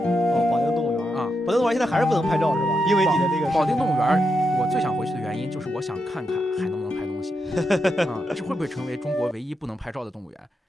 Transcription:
<<
  \new Staff \with { instrumentName = "Flute" } { \time 6/8 \key d \phrygian \tempo 4. = 64 f''4. r4. | g''8 a''8 bes''4. g''8 | fis''2~ fis''8 r8 | r2. |
r2 r8 d''8 | }
  \new Staff \with { instrumentName = "Steel-string acoustic guitar" } { \time 6/8 \key d \phrygian << { <bes d'>4. bes'4 d'8 | r2. | r4. fis'4 d'8 | fis'8 a'8 fis'4 d'4 |
fis'8 a'8 fis'4 d'4 | } \\ { f8 bes2~ bes8 | ees8 g4 g8 f8 ees8 | d8 fis2~ fis8 | d4 r8 fis4 r8 |
d4 r8 fis4 r8 | } >> }
>>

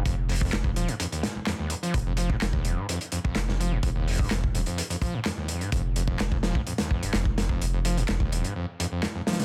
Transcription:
<<
  \new Staff \with { instrumentName = "Acid bass" } { \clef bass \time 4/4 \key ees \lydian \tempo 4 = 127 f,16 r16 f,16 f,16 ees,16 f,16 f16 f,16 f,16 ees,16 f16 f,,16 f,16 ees,16 f,16 f16 | ees,16 f,16 f16 f,16 f,16 ees,16 f,16 aes,16 f,16 r16 f,16 f,16 ees,16 f,16 f16 f,16 | f,16 ees,16 f,16 aes,16 f,16 r16 f,16 f,16 ees,16 f,16 f16 f,16 f,16 ees,16 f,16 aes,16 | f,16 r16 f,16 f,16 ees,16 f,16 f16 f,16 f,16 ees,16 f,16 aes,16 f,16 r16 f,16 f,16 |
ees,16 f,16 f16 f,16 f,16 ees,16 f,16 aes,16 f,16 r16 f,16 f,16 ees,16 f,16 f16 f,16 | }
  \new Staff \with { instrumentName = "Sub bass" } { \clef bass \time 4/4 \key ees \lydian f,,4 f,,8 ees,,16 r2 r16 | f,,4 f,,8 ees,,16 r4 f,,16 f,,4 | f,,4 f,,8 ees,,16 r2 r16 | f,,4 f,,8 ees,,16 r4 f,,16 f,,4 |
f,,4 f,,8 ees,,16 r2 r16 | }
  \new DrumStaff \with { instrumentName = "Drums" } \drummode { \time 4/4 <hh bd>8 hho16 bd16 <hc hh sn>16 bd16 hh16 hh16 hh16 hh16 <hh sn>8 <hc hh sn>8 hh16 hh16 | <hh bd>8 hh16 bd16 <hc hh sn>16 bd16 hh8 hh16 hh16 hh16 bd16 <hc hh sn>16 sn16 hh8 | <hh bd>8 hho16 bd16 <hc hh sn>16 bd16 hh16 hh16 hh16 hh16 <hh bd>8 <hc hh sn>8 hh16 hh16 | <hh bd>8 hh16 bd16 <hc hh sn>16 bd16 <hh sn>16 bd16 hh16 <hh sn>16 bd16 hh16 <hc hh sn>16 bd16 <hh sn>16 bd16 |
hh8 hh16 hh16 <hc hh sn>16 bd16 hh16 hh16 r8 hh8 <hc hh sn>8 <hh sn>32 <hh sn>32 <hh sn>16 | }
>>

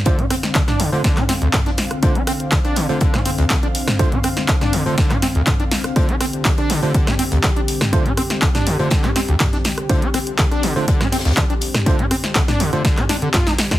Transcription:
<<
  \new Staff \with { instrumentName = "Analog synth pad" } { \time 4/4 \key d \minor \tempo 4 = 122 << { f''1~ | f''1~ | f''1 | g'1~ |
g'1~ | g'1~ | g'1 | } \\ { <d c'>1~ | <d c'>1~ | <d c'>1~ | <d c'>1~ |
<d c'>1~ | <d c'>1~ | <d c'>1 | } >> }
  \new Staff \with { instrumentName = "Tine electric piano" } { \time 4/4 \key d \minor <a d' f' c''>16 r4. <a d' f' c''>16 r2 | <a d' f' c''>16 r4. <a d' f' c''>16 r2 | <a d' f' c''>16 r4. <a d' f' c''>16 r2 | <a d' f' c''>16 r4. <a d' f' c''>16 r2 |
<a d' f' c''>16 r4. <a d' f' c''>16 r2 | <a d' f' c''>16 r4. <a d' f' c''>16 r2 | <a d' f' c''>16 r4. <a d' f' c''>16 r2 | }
  \new Staff \with { instrumentName = "Acid bass" } { \clef bass \time 4/4 \key d \minor d16 d'16 c'16 r16 d16 d'16 d16 d16 d16 d'16 c'16 d,16 d16 d'16 r8 | d16 d'16 c'16 r16 d16 d'16 d16 d16 d16 d'16 c'16 d,16 d16 d'16 r8 | d16 d'16 c'16 r16 d16 d'16 d16 d16 d16 d'16 c'16 d,16 d16 d'16 r8 | d16 d'16 c'16 r16 d16 d'16 d16 d16 d16 d'16 c'16 d,16 d16 d'16 r8 |
d16 d'16 c'16 r16 d16 d'16 d16 d16 d16 d'16 c'16 d,16 d16 d'16 r8 | d16 d'16 c'16 r16 d16 d'16 d16 d16 d16 d'16 c'16 d,16 d16 d'16 r8 | d16 d'16 c'16 r16 d16 d'16 d16 d16 d16 d'16 d'16 d16 f'16 d'16 r16 d16 | }
  \new DrumStaff \with { instrumentName = "Drums" } \drummode { \time 4/4 <hh bd>16 <hh toml>16 <hh hho ss>16 <hh sn>16 <hc hh bd sn>16 <hh ss sn toml>16 <hh hho>16 hh16 <hh bd sn>16 <hc hh ss toml>16 <hh hho sn>16 hh16 <hc hh bd ss sn toml>16 <hh sn>16 <hh hho sn>16 <hh ss>16 | <hh bd>16 hh16 <hh hho ss sn>16 hh16 <hc hh bd sn>16 <hh ss>16 <hh hho sn>16 hh16 <hh bd>16 <hh ss sn toml>16 <hh hho>16 hh16 <hc hh bd ss sn>16 hh16 <hh hho>16 <hh ss sn toml>16 | <hh bd>16 <hh toml>16 <hh hho ss>16 <hh sn>16 <hc hh bd sn>16 <hh ss sn toml>16 <hh hho>16 hh16 <hh bd sn>16 <hc hh ss toml>16 <hh hho sn>16 hh16 <hc hh bd ss toml>16 hh16 <hh hho sn>16 <hh ss>16 | <hh bd>16 hh16 <hh hho ss sn>16 hh16 <hc hh bd sn>16 <hh ss>16 <hh hho sn>16 hh16 <hh bd>16 <hh ss sn toml>16 <hh hho>16 hh16 <hc hh bd ss sn>16 hh16 <hh hho>16 <hh ss sn toml>16 |
<hh bd>16 <hh toml>16 <hh hho ss>16 <hh sn>16 <hc hh bd sn>16 <hh ss sn toml>16 <hh hho>16 hh16 <hh bd sn>16 <hc hh ss toml>16 <hh hho sn>16 hh16 <hc hh bd ss sn toml>16 <hh sn>16 <hh hho sn>16 <hh ss>16 | <hh bd>16 hh16 <hh hho ss sn>16 hh16 <hc hh bd sn>16 <hh ss>16 <hh hho sn>16 hh16 <hh bd>16 <hh ss sn toml>16 <hh hho sn>32 <hh sn>32 <hh sn>32 <hh sn>32 <hc hh bd ss sn>16 hh16 <hh hho>16 <hh ss sn toml>16 | <hh bd>16 <hh toml>16 <hh hho ss>16 <hh sn>16 <hc hh bd sn>16 <hh ss sn toml>16 <hh hho>16 hh16 <hh bd sn>16 <hc hh ss toml>16 <hh hho sn>16 hh16 <hc hh bd sn toml>16 <hh sn>16 <hh hho sn>16 <hh bd sn>16 | }
>>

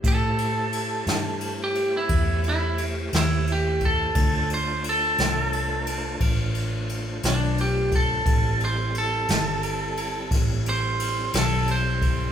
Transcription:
<<
  \new Staff \with { instrumentName = "Lead electric guitar" } { \time 12/8 \key a \minor \tempo 4. = 58 a'2~ a'16 g'8 e'8. e'8 r8 e'8 g'8 a'8~ | a'8 c''8 a'2 r4. d'8 g'8 a'8~ | a'8 c''8 a'2 r8 c''4 a'8 c''4 | }
  \new Staff \with { instrumentName = "Tonewheel organ" } { \time 12/8 \key a \minor <a e' g' c''>1. | <a d' f' c''>1. | <g c' e' a'>1. | }
  \new Staff \with { instrumentName = "Fingered electric bass" } { \clef bass \time 12/8 \key a \minor a,4. g,4. e,4. dis,4. | d,4. c,4. a,,4. b,,4. | a,,4. g,,4. a,,4. b,,4. | }
  \new DrumStaff \with { instrumentName = "Drums" } \drummode { \time 12/8 <cymc bd>8 cymr8 cymr8 <cymr sn>8 cymr8 cymr8 <bd cymr>8 cymr8 cymr8 <cymr sn>8 cymr8 <bd cymr>8 | <bd cymr>8 cymr8 cymr8 <cymr sn>8 cymr8 cymr8 <bd cymr>8 cymr8 cymr8 <cymr sn>8 cymr8 <bd cymr>8 | <bd cymr>8 cymr8 cymr8 <cymr sn>8 cymr8 cymr8 <bd cymr sn>8 cymr8 cymr8 <cymr sn>8 cymr8 <bd cymr>8 | }
>>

